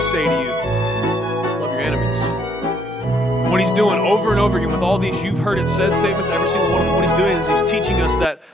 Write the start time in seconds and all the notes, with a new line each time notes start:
Already playing: G#2 E3 G#3 B3 B4 C#6
0.25 E3 B3 E4 B4 E5 B5
0.45 E4 E5 C#6
0.63 A1 A2 E3 F#4 C#5 A5
0.82 E3
1.02 E3 C#4 F#4 A4
1.22 E4 B4 G#5
1.43 E3 C#4 F#4 A4 C#5 A5
1.61 E4 D#5 B5
1.81 A#1 A#2 G4 C#5 A#5
2.00 A#3
2.21 E3 C#4 E4 G4
2.40 E4 A#4 F#5
2.62 E3 C#4 E4 G4 A#4 G5
2.82 E4
3.02 B1 B2 E3 G#4 E5 B5
3.22 G#3
3.43 E3 F#3 B3 E4 G#4
3.66 E4
3.87 E3 B3 E4 G#4
4.08 E3 E4
4.28 B1 B2 D#3 F#3 F#4
4.36 B2
4.43 B2
4.47 B2 F#3 G#3
4.59 B2
4.67 B2 D#3 F#3 B3 F#4 B4
4.75 B2
4.83 B2
4.91 B2 D#4
4.99 B2
5.07 B2 D#3 E3 F#4
5.11 B2 B3 F#4 B4
5.22 B2
5.30 B2 D#3 D#4
5.38 B2
5.50 E1 E2 E3 G#4 B4
5.69 G#4 C#5 E5
5.90 B3 E4 G#4 C#5
6.11 E4 D#5 F#5
6.30 B3 E4 G#4 E5 G#5
6.49 E4 F#5 A5
6.68 E1 E2 E3 E5 G#5
6.87 G#4
7.07 B3 E4 G#4 B4
7.27 E4 F#5 A5
7.47 B3 E4 G#4 E5 G#5
7.65 E4 E5 G#5
7.84 B1 B2 D#3 F#4 A4 F#5 A5
8.03 G#5 B5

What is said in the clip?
say to you, love your enemies. And what he's doing over and over again with all these you've heard it said statements, every single one of them, what he's doing is he's teaching us that